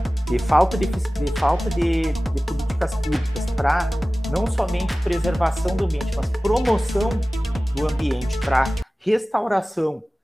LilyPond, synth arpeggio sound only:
\new Staff \with { instrumentName = "Synth arpeggio sound" } { \time 4/4 \key c \mixolydian \tempo 4 = 136 a16 r16 e'16 bes16 a16 r16 a16 bes16 a16 r16 a16 a'16 a16 r16 a16 bes16 | a16 r16 e'16 bes16 a16 r16 a16 bes16 a16 r16 a16 a'16 a16 r16 a16 bes16 | a16 r16 e'16 bes16 a16 r16 a16 bes16 a16 r16 a16 a16 a16 r16 a'16 a16 | a16 r16 e'16 bes16 a16 r16 a16 bes16 a16 r16 a16 a'16 a16 r16 a16 bes16 |
a16 r16 e'16 bes16 a16 r16 a16 bes16 a16 r16 a16 a'16 a16 r16 a16 bes16 | }